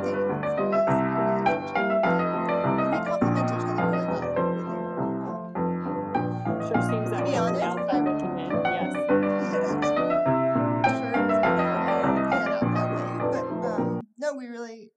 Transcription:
0.00 0.30 G1 medium
0.00 0.31 G2 medium
0.00 0.16 G3 soft
0.00 0.17 B3 soft
0.00 0.17 F4 medium
0.00 0.14 D5 medium
0.14 0.43 B4 medium
0.29 0.54 D2 medium
0.29 0.54 D3 medium
0.43 0.58 D5 medium
0.57 0.74 G3 medium
0.57 0.74 B3 soft
0.57 0.75 F4 medium
0.57 0.72 D#5 medium
0.72 1.17 E5 medium
0.87 1.12 C2 medium
0.87 1.12 C3 medium
1.17 1.33 G3 soft
1.17 1.33 A#3 soft
1.17 1.34 E4 medium
1.46 1.71 G1 medium
1.46 1.71 G2 medium
1.46 1.75 G5 loud
1.75 1.92 G3 soft
1.75 1.92 A#3 medium
1.75 1.93 E4 medium
1.75 1.90 F5 loud
1.90 2.04 E5 medium
2.03 2.29 F1 medium
2.03 2.29 F2 medium
2.03 2.18 F5 loud
2.19 2.48 D#5 medium
2.33 2.50 F3 soft
2.33 2.50 A3 soft
2.33 2.50 F4 soft
2.49 2.78 D5 medium
2.64 2.88 C2 medium
2.64 2.89 C3 medium
2.78 2.93 D#5 medium
2.93 3.09 F3 soft
2.93 3.09 A3 soft
2.93 3.09 F4 medium
2.93 3.07 F5 medium
3.06 3.36 D5 medium
3.21 3.46 A#1 medium
3.21 3.46 A#2 medium
3.36 3.80 D#5 medium
3.51 3.67 F3 soft
3.51 3.67 A#3 soft
3.51 3.67 F4 soft
3.78 4.04 F1 medium
3.78 4.04 F2 medium
3.78 3.94 F5 medium
3.93 4.23 D#5 medium
4.08 4.32 E1 medium
4.08 4.32 E2 medium
4.22 4.38 D5 medium
4.36 4.63 F1 medium
4.36 4.63 F2 medium
4.36 6.15 C5 medium
4.67 4.83 F3 soft
4.67 4.84 A3 soft
4.67 4.84 F4 soft
4.97 5.23 C2 medium
4.97 5.22 C3 medium
5.26 5.43 F3 soft
5.26 5.43 A3 soft
5.26 5.44 F4 soft
5.55 5.81 F1 medium
5.55 5.81 F2 medium
5.85 6.08 G1 medium
5.85 6.08 G2 medium
6.15 6.38 A#1 medium
6.15 6.38 A#2 medium
6.15 6.45 G5 medium
6.45 6.68 A1 medium
6.45 6.68 A2 medium
6.45 6.60 F5 medium
6.60 6.75 D#5 medium
6.74 7.00 A#1 medium
6.74 7.00 A#2 medium
6.74 6.89 F5 medium
6.89 7.19 D#5 medium
7.05 7.21 F3 soft
7.05 7.21 A#3 soft
7.05 7.21 F4 soft
7.18 7.48 D5 medium
7.33 7.59 F1 medium
7.33 7.59 F2 medium
7.47 7.63 D#5 medium
7.62 7.79 F3 soft
7.62 7.79 A#3 soft
7.62 7.80 F4 soft
7.62 7.77 F5 medium
7.77 8.07 D5 medium
7.92 8.17 D2 medium
7.92 8.17 D3 medium
8.06 8.51 D#5 medium
8.22 8.38 F#3 soft
8.22 8.39 C4 soft
8.22 8.39 D4 soft
8.50 8.76 A1 medium
8.50 8.76 A2 medium
8.50 8.65 D5 medium
8.65 8.95 F#5 medium
8.80 8.96 F#3 soft
8.80 8.97 C4 soft
8.80 8.97 D4 soft
8.95 9.09 D5 medium
9.09 9.34 G1 medium
9.09 9.34 G2 medium
9.09 9.24 B4 medium
9.23 9.53 D5 medium
9.39 9.55 F3 soft
9.39 9.56 B3 soft
9.39 9.56 D4 soft
9.53 9.83 B4 medium
9.69 9.93 D2 medium
9.69 9.93 D3 medium
9.82 9.97 D5 medium
9.96 10.13 F3 soft
9.96 10.14 B3 medium
9.96 10.14 D4 medium
9.96 10.12 D#5 medium
10.10 10.55 E5 medium
10.26 10.50 C3 medium
10.26 10.50 E4 medium
10.55 10.79 A#2 medium
10.55 10.80 D4 medium
10.84 11.08 A2 medium
10.84 11.09 C4 medium
10.84 11.14 G5 loud
11.14 11.38 G2 medium
11.14 11.39 A#3 medium
11.14 11.29 F5 medium
11.29 11.44 E5 medium
11.43 11.69 F1 medium
11.43 11.69 F2 loud
11.43 11.58 F5 loud
11.59 11.88 D#5 medium
11.74 11.90 F3 soft
11.74 11.90 A3 soft
11.74 11.90 C4 soft
11.88 12.17 D5 medium
12.03 12.28 C2 medium
12.03 12.28 C3 medium
12.16 12.31 D#5 medium
12.32 12.48 F3 soft
12.32 12.48 A3 soft
12.32 12.48 C4 medium
12.32 12.46 F5 loud
12.46 12.76 D5 medium
12.61 12.86 A#1 medium
12.61 12.86 A#2 medium
12.75 13.20 D#5 medium
12.90 13.06 F3 soft
12.90 13.07 A#3 soft
12.90 13.07 D4 soft
13.20 13.45 F1 medium
13.20 13.45 F2 medium
13.20 13.35 D5 medium
13.35 13.62 C5 medium
13.50 13.66 F3 soft
13.50 13.66 A3 soft
13.50 13.67 D#4 soft
13.63 13.79 C5 medium
13.78 14.01 A#1 medium
13.78 14.01 A#2 medium
13.78 14.01 A#4 medium

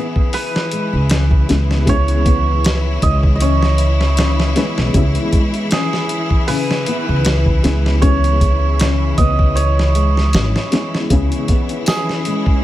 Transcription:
0.00 11.10 E3 medium
0.00 1.44 G#3 medium
0.00 0.32 B3 loud
0.00 1.45 B3 medium
0.00 1.45 C#4 medium
0.00 1.46 E4 loud
0.00 11.09 E4 medium
0.00 2.61 G#4 medium
0.16 kick medium
0.33 3.07 B4 loud
0.33 open hi-hat medium
0.56 snare medium
0.71 1.07 G#3 medium
0.71 closed hi-hat medium
0.93 1.46 C#2 medium
1.10 1.84 C#4 medium
1.10 snare loud
1.10 closed hi-hat medium
1.31 kick loud
1.49 3.00 C#2 medium
1.49 1.83 G#3 medium
1.49 1.83 B3 medium
1.49 1.84 C#4 medium
1.49 1.84 E4 medium
1.49 snare soft
1.49 closed hi-hat medium
1.71 snare soft
1.85 2.22 C#3 loud
1.85 4.51 G#3 medium
1.85 4.52 B3 medium
1.85 4.53 C#4 medium
1.85 4.53 E4 loud
1.85 kick loud
1.85 closed hi-hat medium
1.89 3.41 C#5 loud
2.08 closed hi-hat soft
2.25 2.63 B3 loud
2.25 kick medium
2.25 closed hi-hat medium
2.65 snare loud
2.65 closed hi-hat medium
3.02 4.53 C#2 medium
3.02 3.38 G#3 medium
3.02 3.12 D#5 loud
3.02 kick medium
3.02 closed hi-hat medium
3.23 kick medium
3.35 5.73 D#5 medium
3.41 4.15 C#4 medium
3.41 5.97 C#5 medium
3.41 closed hi-hat medium
3.63 snare soft
3.78 closed hi-hat medium
4.01 snare soft
4.17 4.53 C#3 loud
4.17 snare loud
4.17 closed hi-hat medium
4.40 snare medium
4.55 4.90 G#3 medium
4.55 4.90 B3 medium
4.55 4.93 B3 loud
4.55 4.91 C#4 medium
4.55 4.91 E4 medium
4.55 snare soft
4.55 closed hi-hat medium
4.78 4.93 B1 medium
4.78 snare medium
4.93 5.13 C#2 medium
4.93 7.59 G#3 medium
4.93 7.60 B3 medium
4.93 7.60 C#4 medium
4.93 7.61 E4 loud
4.93 kick loud
4.93 closed hi-hat medium
5.15 closed hi-hat soft
5.33 5.69 G#3 medium
5.33 kick medium
5.33 closed hi-hat medium
5.54 closed hi-hat soft
5.71 6.46 C#4 medium
5.71 8.76 G#4 medium
5.71 snare loud
5.71 closed hi-hat medium
5.93 snare soft
6.09 closed hi-hat medium
6.31 kick medium
6.48 6.84 C#3 loud
6.48 9.21 B4 loud
6.48 open hi-hat medium
6.71 snare medium
6.86 7.24 B3 loud
6.86 closed hi-hat medium
7.09 7.61 C#2 medium
7.25 snare loud
7.25 closed hi-hat medium
7.46 kick medium
7.63 9.15 C#2 medium
7.63 7.98 G#3 medium
7.63 8.00 G#3 medium
7.63 7.98 B3 medium
7.63 7.98 C#4 medium
7.63 7.99 E4 medium
7.63 snare medium
7.63 closed hi-hat medium
7.86 snare soft
8.01 10.67 G#3 loud
8.01 10.67 B3 medium
8.01 10.68 C#4 medium
8.01 8.76 C#4 medium
8.01 10.69 E4 loud
8.01 9.55 C#5 loud
8.01 kick loud
8.01 closed hi-hat medium
8.24 closed hi-hat soft
8.41 kick medium
8.41 closed hi-hat medium
8.80 9.15 C#3 loud
8.80 snare loud
8.80 closed hi-hat medium
9.18 10.33 C#2 medium
9.18 9.55 B3 loud
9.18 11.56 D#5 loud
9.18 kick loud
9.18 closed hi-hat medium
9.39 kick medium
9.55 12.10 C#5 loud
9.55 closed hi-hat medium
9.79 snare soft
9.95 10.30 G#3 medium
9.95 closed hi-hat medium
10.17 snare soft
10.33 10.52 G#1 medium
10.33 11.07 C#4 medium
10.33 snare loud
10.33 closed hi-hat medium
10.56 snare medium
10.71 11.06 G#3 medium
10.71 11.06 B3 medium
10.71 11.06 C#4 medium
10.71 11.07 E4 medium
10.71 snare soft
10.71 closed hi-hat medium
10.95 snare soft
11.09 11.29 C#2 medium
11.09 11.46 C#3 loud
11.09 12.63 E3 medium
11.09 12.63 G#3 medium
11.09 12.63 B3 medium
11.09 12.63 C#4 medium
11.09 12.63 E4 medium
11.09 kick loud
11.09 closed hi-hat medium
11.32 closed hi-hat soft
11.48 11.86 B3 loud
11.48 kick loud
11.48 closed hi-hat medium
11.69 closed hi-hat soft
11.86 12.63 G#4 medium
11.86 snare loud
11.86 closed hi-hat medium
11.86 tambourine medium
12.09 snare soft
12.25 12.61 G#3 medium
12.25 closed hi-hat medium
12.46 kick loud

